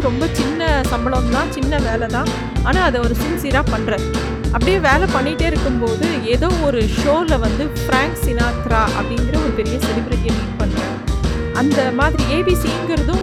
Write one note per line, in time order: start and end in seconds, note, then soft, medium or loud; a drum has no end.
0.00 0.14 G1 loud
0.00 0.64 G2 medium
0.00 0.10 A#3 medium
0.00 0.10 D4 medium
0.00 0.10 G4 medium
0.00 0.11 A#4 medium
0.00 0.85 A#4 loud
0.19 0.46 A#1 loud
0.19 0.78 A#3 medium
0.19 0.78 D4 medium
0.19 0.78 G4 medium
0.19 0.25 A4 medium
0.19 closed hi-hat medium
0.26 0.81 A#4 medium
0.36 0.51 D4 medium
0.36 0.51 G4 medium
0.36 0.51 A#4 medium
0.36 snare loud
0.36 closed hi-hat loud
0.68 0.74 C2 loud
0.68 kick medium
0.68 closed hi-hat medium
0.76 0.83 D2 medium
0.84 1.08 D2 medium
0.84 1.13 D5 loud
0.84 kick loud
0.84 snare loud
0.84 closed hi-hat loud
1.14 1.52 A#1 medium
1.14 1.61 A#3 medium
1.14 1.61 D4 medium
1.14 1.61 G4 medium
1.14 1.61 A#4 medium
1.14 1.34 D5 loud
1.14 kick loud
1.14 closed hi-hat medium
1.24 snare soft
1.31 1.45 D4 loud
1.31 1.45 G4 medium
1.31 1.46 A#4 loud
1.31 1.65 C5 loud
1.31 snare loud
1.31 closed hi-hat medium
1.62 1.75 E1 medium
1.62 1.81 A#4 loud
1.62 kick medium
1.62 closed hi-hat medium
1.78 2.03 F1 loud
1.78 1.98 A3 medium
1.78 1.99 C4 medium
1.78 1.99 F4 medium
1.78 1.99 A4 medium
1.78 2.57 A4 loud
1.78 kick loud
1.78 snare loud
1.78 closed hi-hat medium
2.09 2.46 A1 loud
2.09 2.67 A3 medium
2.09 2.67 C4 medium
2.09 2.67 F4 medium
2.09 2.13 G#4 medium
2.09 closed hi-hat medium
2.15 2.70 A4 medium
2.25 2.39 C4 medium
2.25 2.55 C4 medium
2.25 2.39 F4 medium
2.25 2.55 A4 medium
2.25 2.40 A4 medium
2.25 snare loud
2.25 closed hi-hat loud
2.56 2.69 A#1 medium
2.56 2.72 G4 loud
2.56 kick loud
2.56 closed hi-hat medium
2.72 2.97 C2 medium
2.72 3.47 A3 medium
2.72 3.47 F4 medium
2.72 kick loud
2.72 snare loud
2.72 closed hi-hat loud
3.02 3.40 C2 loud
3.02 3.49 A3 medium
3.02 3.50 C4 medium
3.02 3.50 F4 medium
3.02 3.50 A4 medium
3.02 kick loud
3.02 closed hi-hat medium
3.13 snare soft
3.19 3.33 C4 medium
3.19 3.34 F4 loud
3.19 3.34 A4 medium
3.19 snare loud
3.19 closed hi-hat medium
3.50 3.64 G#1 medium
3.50 3.62 G4 medium
3.50 kick loud
3.50 closed hi-hat medium
3.63 4.41 A2 medium
3.63 3.87 A3 medium
3.63 3.87 C#4 medium
3.63 3.87 E4 medium
3.63 3.87 G4 medium
3.63 3.69 B4 medium
3.67 3.91 A1 loud
3.67 4.61 A4 loud
3.67 kick loud
3.67 snare medium
3.67 closed hi-hat medium
3.97 4.35 C#2 loud
3.97 4.55 A3 medium
3.97 4.55 C#4 medium
3.97 4.55 E4 medium
3.97 4.55 G4 medium
3.97 closed hi-hat medium
4.13 4.28 C#4 medium
4.13 4.28 G4 medium
4.13 4.28 A4 medium
4.13 snare loud
4.13 closed hi-hat loud
4.44 4.57 D2 loud
4.44 kick loud
4.44 closed hi-hat medium
4.61 4.86 E2 loud
4.61 4.76 C#5 loud
4.61 kick loud
4.61 snare loud
4.61 closed hi-hat medium
4.91 5.29 E2 loud
4.91 5.38 A3 medium
4.91 5.38 C#4 medium
4.91 5.38 E4 medium
4.91 5.38 G4 medium
4.91 5.00 C#5 loud
4.91 kick loud
4.91 closed hi-hat medium
5.01 snare soft
5.08 5.22 C#4 medium
5.08 5.22 G4 medium
5.08 5.23 A4 loud
5.08 5.43 B4 medium
5.08 snare loud
5.08 closed hi-hat medium
5.39 5.52 C#2 medium
5.39 5.59 A4 loud
5.39 kick medium
5.39 closed hi-hat medium
5.55 5.80 D2 loud
5.55 6.30 D3 medium
5.55 5.76 A3 medium
5.55 5.76 D4 medium
5.55 5.76 F#4 medium
5.55 6.35 F#4 medium
5.55 5.76 A4 medium
5.55 kick loud
5.55 snare loud
5.55 closed hi-hat medium
5.86 6.24 F#2 loud
5.86 6.44 A3 medium
5.86 6.44 D4 medium
5.86 6.44 F#4 medium
5.86 6.44 A4 medium
5.86 closed hi-hat medium
6.03 6.17 D4 medium
6.03 6.17 F#4 medium
6.03 6.17 A4 medium
6.03 snare loud
6.03 closed hi-hat loud
6.33 6.46 A2 medium
6.33 kick medium
6.33 closed hi-hat medium
6.50 6.75 D3 loud
6.50 kick loud
6.50 snare loud
6.50 closed hi-hat loud
6.80 6.94 F#2 medium
6.80 7.27 A3 medium
6.80 7.27 D4 medium
6.80 7.27 F#4 medium
6.80 7.27 A4 medium
6.80 kick medium
6.80 closed hi-hat medium
6.90 snare soft
6.97 7.10 D2 medium
6.97 7.11 D4 medium
6.97 7.12 F#4 loud
6.97 7.12 A4 loud
6.97 snare loud
6.97 closed hi-hat loud
7.28 7.35 C2 medium
7.28 7.45 A4 medium
7.28 kick loud
7.28 closed hi-hat medium
7.36 7.43 D2 medium
7.44 7.69 G1 loud
7.44 8.19 G2 medium
7.44 7.65 A#3 medium
7.44 7.65 D4 medium
7.44 7.65 G4 medium
7.44 7.65 A#4 medium
7.44 8.42 A#4 loud
7.44 kick loud
7.44 snare loud
7.44 closed hi-hat medium
7.75 8.13 A#1 medium
7.75 8.33 A#3 medium
7.75 8.33 D4 medium
7.75 8.33 G4 medium
7.75 8.33 A#4 medium
7.75 closed hi-hat medium
7.92 8.06 D4 medium
7.92 8.06 G4 medium
7.92 8.07 A#4 medium
7.92 snare loud
7.92 closed hi-hat loud
8.23 8.36 C2 medium
8.23 kick loud
8.23 closed hi-hat medium
8.39 8.64 D2 loud
8.39 8.70 D5 loud
8.39 kick loud
8.39 snare loud
8.39 closed hi-hat loud
8.69 8.83 D2 medium
8.69 9.16 A#3 medium
8.69 9.16 D4 medium
8.69 9.16 G4 medium
8.69 8.74 A4 medium
8.69 8.88 D5 loud
8.69 kick medium
8.69 closed hi-hat medium
8.76 9.19 A#4 medium
8.76 snare soft
8.87 9.11 A#1 medium
8.87 9.01 D4 loud
8.87 9.01 G4 loud
8.87 9.01 A#4 loud
8.87 9.20 C5 loud
8.87 snare loud
8.87 closed hi-hat loud
9.17 9.31 A1 medium
9.17 9.34 A#4 medium
9.17 kick loud
9.17 closed hi-hat medium
9.33 9.58 C2 loud
9.33 10.08 C3 medium
9.33 9.54 C4 medium
9.33 9.54 D#4 medium
9.33 9.54 G4 medium
9.33 10.09 A4 medium
9.33 9.54 C5 medium
9.33 kick loud
9.33 snare medium
9.33 closed hi-hat medium
9.64 10.02 D#2 loud
9.64 10.22 C4 medium
9.64 10.22 D#4 medium
9.64 10.23 G4 medium
9.64 10.23 D5 medium
9.64 closed hi-hat medium
9.81 9.95 D#4 medium
9.81 9.96 G4 medium
9.81 9.96 C5 medium
9.81 snare loud
9.81 closed hi-hat loud
10.12 10.25 F2 medium
10.12 10.28 A3 medium
10.12 10.28 F4 medium
10.12 kick medium
10.12 closed hi-hat medium
10.28 10.53 G2 medium
10.28 10.58 A#3 medium
10.28 10.58 G4 loud
10.28 kick loud
10.28 snare loud
10.28 closed hi-hat loud
10.59 10.97 G2 loud
10.59 11.20 G3 medium
10.59 11.06 C4 medium
10.59 10.63 D4 medium
10.59 11.20 D#4 medium
10.59 11.06 G4 medium
10.59 11.06 C5 loud
10.59 kick loud
10.59 closed hi-hat medium
10.65 11.09 D#4 medium
10.69 snare soft
10.76 10.90 D#4 medium
10.76 10.90 G4 loud
10.76 10.90 C5 loud
10.76 snare loud
10.76 closed hi-hat medium
11.07 11.20 D2 medium
11.07 11.23 G4 medium
11.07 kick medium
11.07 closed hi-hat medium
11.23 11.48 D#2 loud
11.23 11.98 D#3 medium
11.23 11.44 A#3 medium
11.23 11.44 D#4 medium
11.23 11.44 G4 medium
11.23 11.44 A#4 medium
11.23 12.11 A#4 loud
11.23 kick loud
11.23 snare loud
11.23 closed hi-hat medium
11.54 11.92 G2 medium
11.54 12.12 A#3 medium
11.54 12.12 D#4 medium
11.54 12.12 G4 medium
11.54 12.12 A#4 medium
11.54 closed hi-hat medium
11.71 11.85 A#3 medium
11.71 11.85 D#4 medium
11.71 11.85 G4 medium
11.71 snare loud
11.71 closed hi-hat loud
12.01 12.15 A2 loud
12.01 kick loud
12.01 closed hi-hat medium
12.14 12.22 D#5 medium
12.18 12.43 A#2 medium
12.18 12.50 D5 loud
12.18 kick loud
12.18 snare loud
12.18 closed hi-hat loud
12.49 12.87 A#2 medium
12.49 12.96 A#3 medium
12.49 12.96 D#4 medium
12.49 12.96 G4 medium
12.49 12.96 A#4 medium
12.49 12.66 D5 loud
12.49 kick loud
12.49 closed hi-hat medium
12.59 snare soft
12.65 12.79 A#3 loud
12.65 12.80 D#4 loud
12.65 12.80 G4 loud
12.65 12.95 C5 loud
12.65 snare loud
12.65 closed hi-hat medium
12.97 13.10 C#2 medium
12.97 13.06 A#4 medium
12.97 kick loud
12.97 closed hi-hat medium
13.12 13.21 D2 loud
13.12 13.21 D3 medium
13.12 13.21 A3 medium
13.12 13.21 D4 medium
13.12 13.21 F#4 medium
13.12 13.21 A4 medium
13.12 kick loud
13.12 snare loud
13.12 closed hi-hat medium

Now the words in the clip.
ரொம்ப சின்ன சம்பளம் தான் சின்ன வேலை தான் ஆனால் அதை ஒரு சின்சியராக பண்ணுறார் அப்படியே வேலை பண்ணிகிட்டே இருக்கும்போது ஏதோ ஒரு ஷோவில் வந்து ஃப்ராங்க் சினாத்ரா அப்படிங்கிற ஒரு பெரிய செலிப்ரிட்டியை மீட் பண்ணுறார் அந்த மாதிரி ஏபிசிங்கிறதும்